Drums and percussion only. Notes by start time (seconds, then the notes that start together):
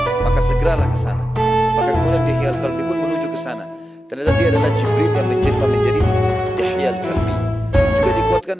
0.20 tombak dum
0.78 tombak dum
1.07 tombak tek
1.36 tombak tek
1.65 tombak ka
1.94 tombak dum
4.26 riq, tombak dum
4.55 riq, tombak tek
4.85 riq, tombak tek
5.14 tombak ka
5.42 riq, tombak dum
5.72 riq
6.00 riq, tombak dum
6.29 riq, tombak tek
6.58 riq, tombak tek
6.87 tombak ka
7.16 riq, tombak dum
7.47 riq
7.74 riq, tombak dum
8.03 riq, tombak tek
8.32 riq, tombak tek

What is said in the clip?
maka segeralah ke sana. Maka kemudian Dihyal Kalbi pun menuju ke sana. Ternyata dia adalah Jibril yang menjelma menjadi Dihyal Kalbi. Juga dikuatkan